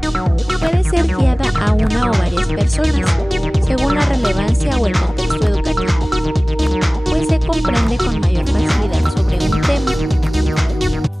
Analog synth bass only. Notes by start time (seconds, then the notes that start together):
0.03 D#1
0.50 D#1
0.97 C#2
1.43 D#1
1.79 D#1
1.90 D#1
2.37 D#1
2.84 C#2
3.31 D#1
3.66 D#1
3.78 D#1
4.25 D#1
4.71 C#2
5.18 D#1
5.54 D#1
5.65 D#1
6.12 D#1
6.59 C#2
7.06 D#1
7.41 D#1
7.53 D#1
8.00 D#1
8.46 C#2
8.93 D#2
9.29 D#1
9.40 D#1
9.87 D#1
10.34 C#2
10.81 D#1